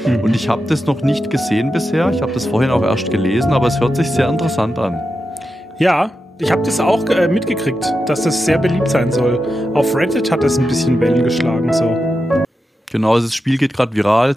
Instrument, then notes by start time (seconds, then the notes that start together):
grand piano
Already playing: F#2 A3 C#4 F#4 A4 B4 C#5
0.05 F#2 D5
0.40 G#3 B3 G#4
1.03 G#3 B3 G#4 E5
1.36 F#5
1.72 G#3 B3 G#4
2.03 F2 B4
2.40 G#3 C#4 G#4
2.71 F#2 C#5
3.07 A3 C#4 F#4
3.41 C#2 F5
3.81 B3 C#4 G#4
4.13 F#2 A3 C#4 A4 F5
4.93 F#5
6.43 A1 A4
6.78 A3 E4
7.09 C#4 E4 C#5
7.47 A3 E4
7.82 C#4 E4 F#5
8.17 A3 E4
8.47 C#2 E5
8.80 A3 E4 C#5
9.13 C#4 E4 B4
9.46 A3 E4
9.76 C#4 E4 A4
10.09 A3 E4
10.38 E2 G#4
10.72 E3 E4
11.02 B3 E4 B4
11.38 E3 E4
11.68 B3 E4 E5
12.02 E3 E4
12.30 G#1 C#5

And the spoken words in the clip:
Und ich habe das noch nicht gesehen bisher. Ich habe das vorhin auch erst gelesen, aber es hört sich sehr interessant an. Ja, ich habe das auch äh, mitgekriegt, dass das sehr beliebt sein soll. Auf Reddit hat das ein bisschen Wellen geschlagen, so. Genau, also das Spiel geht gerade viral.